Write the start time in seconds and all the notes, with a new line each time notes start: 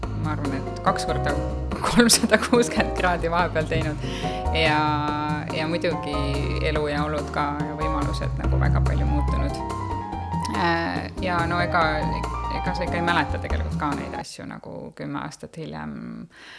Already playing: F3 G3 C#4
0.03 G#1, high bongo, low bongo, high conga, maracas
0.24 high bongo, high conga, maracas
0.45 F#3 A#3 C4, high bongo, high conga, maracas
0.66 F4 F5, high conga, maracas
0.87 F#4 C5 D#5 F#5, high bongo, high conga, maracas
1.07 C2 F#4 C5 D#5 F#5, high conga, maracas
1.26 D5, high bongo, high conga, low conga, maracas
1.30 D#4 A#4 C5 D#5
1.50 high conga, low conga, maracas
1.71 D#2, high bongo, low bongo, high conga, maracas
1.92 high conga, maracas
2.13 F3 G3 C#4, high bongo, high conga, maracas
2.34 high bongo, high conga, maracas
2.55 D#4 G4 A#4 D#5, high bongo, high conga, maracas
2.76 A#1 G4 C#5 D#5 G5, high conga, maracas
2.97 F3 G3 C#4, high bongo, high conga, maracas
3.18 A#1, high bongo, high conga, maracas
3.39 G#1, high bongo, low bongo, high conga, maracas
3.60 high bongo, high conga, maracas
3.75 low conga
3.81 high bongo, high conga, maracas
4.02 F#3 A#3 C4, high conga, maracas
4.23 F#4 C5 D#5 F#5, high bongo, high conga, maracas
4.44 D#2 A#4 D#5 F#5 A#5, high conga, maracas
4.66 high bongo, high conga, low conga, maracas
4.87 high conga, low conga, maracas
5.08 A1, high bongo, low bongo, high conga, maracas
5.29 high conga, maracas
5.49 F#3 C4 D#4, high bongo, high conga, maracas
5.71 high bongo, high conga, maracas
5.91 C5 F#5 A5 C6, high bongo, high conga, maracas
6.13 C2 D#5 A5 C6 D#6, high conga, maracas
6.33 F#3 C4 D#4, high bongo, high conga, maracas
6.55 high bongo, high conga, maracas
6.76 D#2, high bongo, low bongo, high conga, maracas
6.96 high bongo, high conga, maracas
7.17 G3 C#4 F4, high bongo, high conga, maracas
7.39 high conga, maracas
7.60 A#4 F5 G5 A#5, high bongo, high conga, maracas
7.81 A#1 C#5 G5 A#5 C#6, high conga, maracas
8.02 high bongo, high conga, low conga, maracas
8.23 high conga, low conga, maracas
8.43 C2, high bongo, low bongo, high conga, maracas
8.65 high conga, maracas
8.86 high bongo, maracas
8.98 G5
9.07 G#5, high bongo, high conga, maracas
9.19 B5
9.28 C6, high bongo, high conga, maracas
9.39 E5
9.49 G2 G3 A#3 E4 G5, high conga, maracas
9.60 A#5
9.70 C6, high bongo, high conga, maracas
9.80 B5
9.90 G2 A#5, high bongo, high conga, maracas
10.01 G#5
10.12 F2 G5, low bongo, high conga, maracas
10.22 G#5
10.32 A#5, low bongo, high conga, maracas
10.42 B5
10.53 C6, high bongo, high conga, maracas
10.75 high conga, maracas
10.96 high bongo, high conga, maracas
11.16 F2 G3 G#3 D#4, high conga, maracas
11.38 G#5, high bongo, high conga, low conga, maracas
11.50 C5
11.59 D#5, high conga, low conga, maracas
11.70 G5
11.80 A#1 G#5, high bongo, low bongo, high conga, maracas
11.92 G5
12.02 A#5, high conga, maracas
12.13 B5
12.23 C6, high bongo, high conga, maracas
12.34 D6
12.44 A#5, high bongo, high conga, maracas
12.55 G5
12.66 G#5, high bongo, high conga, maracas
12.77 C5
12.86 F2 D3 G#3 C4 F5, high conga, maracas
12.97 G#5
13.08 G5, high bongo, high conga, maracas
13.29 F2, high bongo, high conga, maracas
13.50 D#2, high bongo, low bongo, high conga, maracas
13.71 high bongo, high conga, maracas
13.92 F3 G3 C#4, high bongo, high conga, maracas
14.14 G#5, high conga, maracas